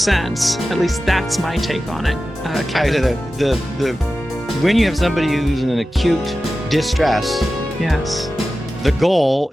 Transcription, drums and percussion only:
0.11 kick loud
0.11 closed hi-hat medium
0.40 closed hi-hat medium
0.59 snare medium
0.59 closed hi-hat medium
0.89 kick medium
0.89 closed hi-hat medium
1.08 kick loud
1.08 closed hi-hat medium
1.37 snare soft
1.37 closed hi-hat medium
1.56 kick medium
1.56 snare loud
1.56 closed hi-hat medium
1.86 closed hi-hat medium
2.05 kick loud
2.05 closed hi-hat medium
2.35 closed hi-hat medium
2.54 snare medium
2.54 closed hi-hat medium
2.84 kick medium
2.84 closed hi-hat medium
2.94 snare soft
3.03 kick loud
3.03 closed hi-hat medium
3.33 closed hi-hat medium
3.51 kick medium
3.51 snare loud
3.51 closed hi-hat medium
3.82 closed hi-hat medium
4.01 kick loud
4.01 closed hi-hat medium
4.30 closed hi-hat medium
4.49 snare loud
4.49 closed hi-hat medium
4.78 kick medium
4.78 closed hi-hat medium
4.88 snare soft
4.98 kick loud
4.98 closed hi-hat medium
5.28 closed hi-hat medium
5.47 kick medium
5.47 crash medium
5.95 kick loud
5.95 crash medium
6.25 ride medium
6.44 snare loud
6.44 ride medium
6.74 ride medium
6.83 snare soft
6.92 kick loud
6.92 ride medium
7.21 snare soft
7.21 ride medium
7.40 kick medium
7.40 snare loud
7.40 ride medium
7.71 ride medium
7.90 kick loud
7.90 ride medium
8.19 ride medium
8.38 snare loud
8.38 ride medium
8.68 ride medium
8.78 snare soft
8.87 kick loud
8.87 ride medium

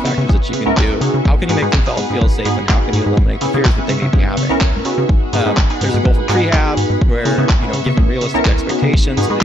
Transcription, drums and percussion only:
0.05 open hi-hat loud
0.29 kick loud
0.53 open hi-hat loud
0.77 kick loud
0.77 clap loud
1.01 open hi-hat loud
1.25 kick loud
1.49 open hi-hat loud
1.73 kick loud
1.73 clap loud
1.86 open hi-hat medium
1.97 open hi-hat loud
2.21 kick loud
2.45 open hi-hat loud
2.69 kick loud
2.69 clap loud
2.93 open hi-hat loud
3.17 kick loud
3.41 open hi-hat loud
3.65 kick loud
3.65 clap loud
3.89 open hi-hat loud
4.13 kick loud
4.37 open hi-hat loud
4.61 kick loud
4.61 clap loud
4.85 open hi-hat loud
5.09 kick loud
5.33 open hi-hat loud
5.57 kick loud
5.57 clap loud
5.70 open hi-hat medium
5.81 open hi-hat loud
6.05 kick loud
6.29 clap medium
6.29 open hi-hat loud
6.53 kick loud
6.53 clap loud
6.77 open hi-hat loud
7.01 kick loud
7.25 open hi-hat loud
7.49 kick loud
7.49 clap loud
7.73 open hi-hat loud
7.97 kick loud
8.21 open hi-hat loud
8.45 kick loud
8.45 clap loud
8.69 open hi-hat loud
8.93 kick loud
9.17 open hi-hat loud

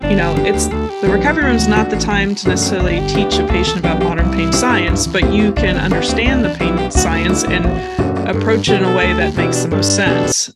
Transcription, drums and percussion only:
0.02 high conga soft
0.02 high timbale medium
0.02 long guiro medium
0.36 high conga medium
0.36 high timbale medium
0.36 short guiro medium
0.54 high timbale medium
0.54 short guiro medium
0.71 high conga soft
0.71 high timbale medium
0.71 long guiro medium
1.06 high conga medium
1.06 high timbale medium
1.06 low timbale medium
1.06 short guiro medium
1.24 high timbale medium
1.24 short guiro medium
1.41 high conga soft
1.41 high timbale medium
1.41 long guiro medium
1.59 high conga medium
1.76 high conga medium
1.76 high timbale medium
1.76 short guiro medium
1.94 high timbale medium
1.94 short guiro medium
2.10 high conga soft
2.10 high timbale medium
2.10 long guiro medium
2.45 high conga medium
2.45 low conga medium
2.45 high timbale medium
2.45 short guiro medium
2.62 high timbale medium
2.62 short guiro medium
2.80 bombo low medium
2.80 bombo rim medium
2.80 high conga soft
2.80 high timbale medium
2.80 long guiro medium
3.15 bombo rim medium
3.15 high conga medium
3.15 high timbale medium
3.15 short guiro medium
3.31 bombo rim medium
3.31 high timbale medium
3.31 short guiro medium
3.48 bombo low medium
3.48 bombo rim medium
3.48 high conga soft
3.48 high timbale medium
3.48 long guiro medium
3.67 high conga medium
3.84 bombo rim medium
3.84 high conga medium
3.84 high timbale medium
3.84 short guiro medium
4.01 bombo rim medium
4.01 high timbale medium
4.01 short guiro medium
4.18 bombo low medium
4.18 bombo rim medium
4.18 high conga soft
4.18 high timbale medium
4.18 long guiro medium
4.53 bombo rim medium
4.53 high conga medium
4.53 high timbale medium
4.53 short guiro medium
4.70 bombo rim medium
4.70 high timbale medium
4.70 short guiro medium
4.87 bombo low medium
4.87 bombo rim medium
4.87 high conga soft
4.87 high timbale medium
4.87 long guiro medium
5.06 high conga medium
5.22 bombo low medium
5.22 bombo rim medium
5.22 high conga medium
5.22 low conga medium
5.22 high timbale medium
5.22 low timbale medium
5.22 short guiro medium
5.39 bombo rim medium
5.39 high timbale medium
5.39 short guiro medium
5.56 bombo low medium
5.56 bombo rim medium
5.56 high conga soft
5.56 high timbale medium
5.56 long guiro medium
5.74 high conga medium
5.91 bombo rim medium
5.91 high conga loud
5.91 high timbale medium
5.91 short guiro medium
6.08 bombo rim medium
6.08 high timbale medium
6.08 short guiro medium
6.25 bombo low medium
6.25 bombo rim medium
6.25 high conga soft
6.25 high timbale medium
6.25 long guiro medium
6.44 high conga medium
6.60 bombo rim medium
6.60 high conga medium
6.60 high timbale medium
6.60 short guiro medium
6.77 bombo rim medium
6.77 high timbale medium
6.77 short guiro medium
6.95 bombo low medium
6.95 bombo rim medium
6.95 high conga soft
6.95 high timbale medium
6.95 long guiro medium
7.12 high conga medium
7.12 high timbale medium
7.29 bombo rim medium
7.29 high conga medium
7.29 high timbale medium
7.29 short guiro medium
7.47 bombo rim medium
7.47 low conga medium
7.47 short guiro medium
7.64 bombo low medium
7.64 bombo rim medium
7.64 high conga soft
7.64 low timbale medium
7.64 long guiro medium
7.99 bombo rim medium
7.99 high conga medium
7.99 low conga medium
7.99 low timbale medium
7.99 short guiro medium
8.15 bombo rim medium
8.15 low timbale medium
8.15 short guiro medium
8.33 cowbell medium
8.33 high conga soft
8.33 long guiro medium
8.67 high conga medium
8.67 short guiro medium
8.84 short guiro medium
9.01 cowbell medium
9.01 high conga soft
9.01 long guiro medium
9.36 high conga medium
9.36 low timbale medium
9.36 short guiro medium
9.54 short guiro medium
9.71 cowbell loud
9.71 high conga soft
9.71 long guiro medium
10.06 high conga medium
10.06 short guiro medium
10.23 low conga medium
10.23 short guiro medium

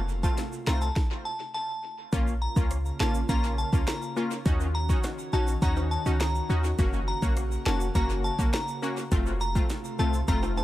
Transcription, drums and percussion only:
0.09 shaker medium
0.23 kick medium
0.23 shaker medium
0.38 snare medium
0.38 closed hi-hat medium
0.38 shaker medium
0.53 shaker medium
0.67 snare loud
0.67 clap medium
0.67 shaker medium
0.81 shaker medium
0.96 kick loud
0.96 snare medium
2.13 kick loud
2.13 closed hi-hat medium
2.13 shaker medium
2.27 shaker soft
2.56 kick loud
2.56 shaker medium
2.71 cross-stick medium
2.71 closed hi-hat medium
2.71 shaker medium
2.86 shaker medium
3.00 snare loud
3.00 clap medium
3.00 shaker soft
3.15 shaker medium
3.29 kick medium
3.29 closed hi-hat medium
3.29 shaker medium
3.44 shaker soft
3.58 shaker medium
3.73 kick loud
3.73 shaker medium
3.87 cross-stick medium
3.87 snare loud
3.87 clap medium
3.87 closed hi-hat medium
3.87 shaker medium
4.02 shaker medium
4.17 shaker medium
4.31 shaker medium
4.46 kick loud
4.46 closed hi-hat medium
4.46 shaker medium
4.60 shaker medium
4.89 kick loud
4.89 shaker medium
5.04 cross-stick medium
5.04 snare medium
5.04 closed hi-hat medium
5.04 shaker medium
5.18 shaker medium
5.33 shaker soft
5.47 shaker medium
5.62 kick medium
5.62 closed hi-hat medium
5.62 shaker medium
5.77 high timbale medium
5.77 shaker soft
5.91 shaker soft
6.06 shaker medium
6.20 cross-stick medium
6.20 snare loud
6.20 clap medium
6.20 closed hi-hat medium
6.20 shaker medium
6.35 shaker medium
6.50 shaker medium
6.64 shaker medium
6.79 kick loud
6.79 closed hi-hat medium
6.79 shaker medium
6.93 shaker medium
7.22 kick loud
7.22 shaker medium
7.37 cross-stick medium
7.37 closed hi-hat medium
7.37 shaker medium
7.51 shaker medium
7.66 snare loud
7.66 clap medium
7.66 shaker medium
7.80 shaker medium
7.95 kick medium
7.95 closed hi-hat medium
7.95 shaker medium
8.10 shaker soft
8.24 shaker soft
8.39 kick loud
8.39 shaker medium
8.53 cross-stick loud
8.53 snare loud
8.53 clap medium
8.53 closed hi-hat medium
8.53 shaker medium
8.68 shaker medium
8.83 shaker medium
8.97 shaker medium
9.12 kick loud
9.12 closed hi-hat medium
9.12 shaker medium
9.26 shaker medium
9.41 shaker medium
9.55 kick medium
9.55 shaker medium
9.70 snare medium
9.70 closed hi-hat medium
9.70 shaker medium
9.85 shaker medium
9.99 shaker medium
10.13 shaker medium
10.28 kick medium
10.28 closed hi-hat medium
10.28 shaker medium
10.43 high timbale medium
10.43 shaker soft
10.57 high timbale medium
10.57 shaker medium

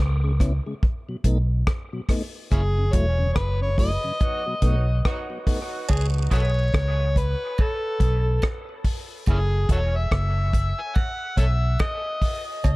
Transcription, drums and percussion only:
0.40 kick loud
0.40 cross-stick medium
0.40 closed hi-hat medium
0.83 kick loud
1.24 kick medium
1.24 closed hi-hat medium
1.67 kick loud
1.67 cross-stick loud
2.09 kick medium
2.09 cross-stick medium
2.09 open hi-hat medium
2.51 kick loud
2.51 hi-hat pedal medium
2.93 kick medium
2.93 closed hi-hat medium
3.36 kick loud
3.36 cross-stick loud
3.78 kick loud
3.78 open hi-hat medium
4.20 kick loud
4.20 hi-hat pedal medium
4.62 kick medium
4.62 closed hi-hat medium
5.05 kick loud
5.05 cross-stick loud
5.47 kick medium
5.47 open hi-hat medium
5.89 kick loud
5.89 hi-hat pedal medium
5.89 cowbell medium
5.89 vibraslap medium
6.31 kick medium
6.31 closed hi-hat medium
6.74 kick loud
6.74 cross-stick loud
7.16 kick loud
7.16 closed hi-hat medium
7.58 kick loud
7.58 cowbell medium
8.00 kick medium
8.00 closed hi-hat medium
8.42 kick loud
8.42 cross-stick loud
8.42 cowbell medium
8.84 kick medium
8.84 open hi-hat medium
9.26 kick loud
9.26 hi-hat pedal medium
9.26 cowbell medium
9.69 kick loud
9.69 closed hi-hat medium
10.11 kick loud
10.11 cross-stick loud
10.53 kick loud
10.53 closed hi-hat medium
10.95 kick loud
10.95 cowbell medium
11.37 kick medium
11.37 closed hi-hat medium
11.79 kick loud
11.79 cross-stick loud
11.79 cowbell medium
12.22 kick medium
12.22 open hi-hat medium
12.64 kick loud
12.64 hi-hat pedal medium
12.64 cowbell medium

